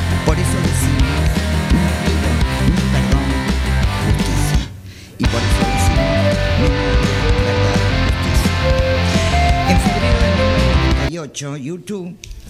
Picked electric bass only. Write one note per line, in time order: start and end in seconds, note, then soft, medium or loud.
0.00 0.14 F1 medium
0.29 0.50 F1 medium
0.64 0.75 F1 medium
0.82 0.92 F1 loud
1.00 1.11 D#2 medium
1.16 1.27 D#2 medium
1.35 1.56 D#2 medium
1.71 1.92 D#2 medium
2.07 2.17 D#2 medium
2.24 2.35 D#2 medium
2.42 2.52 C2 medium
2.59 2.70 C2 medium
2.76 2.98 C2 medium
3.13 3.34 C2 medium
3.49 3.59 C2 medium
3.66 3.77 C2 medium
3.84 3.94 G1 medium
4.01 4.12 G1 medium
4.19 4.41 G1 medium
5.25 5.37 G1 medium
5.42 5.54 G1 medium
5.61 5.72 G1 medium
5.78 5.89 F2 medium
5.96 6.07 G1 medium
6.15 6.26 G2 medium
6.32 6.43 G1 medium
6.50 6.61 F1 medium
6.67 6.78 G1 medium
6.85 6.96 G1 medium
7.03 7.14 G1 medium
7.21 7.32 G1 medium
7.38 7.49 G2 medium
7.56 7.67 G1 medium
7.74 7.85 G1 medium
7.92 8.03 F1 loud
8.09 8.20 F1 medium
8.28 8.38 F1 loud
8.45 8.55 F1 loud
8.62 8.73 D2 medium
8.79 8.90 F1 medium
8.96 9.07 F2 medium
9.14 9.25 F1 medium
9.32 9.43 D2 loud
9.50 9.61 F1 loud
9.67 9.79 F1 medium
9.84 9.95 F1 loud
10.02 10.14 F1 loud
10.21 10.32 F2 medium
10.38 10.49 F1 medium
10.56 10.67 B1 medium
10.74 10.85 C2 loud
10.92 11.03 C2 medium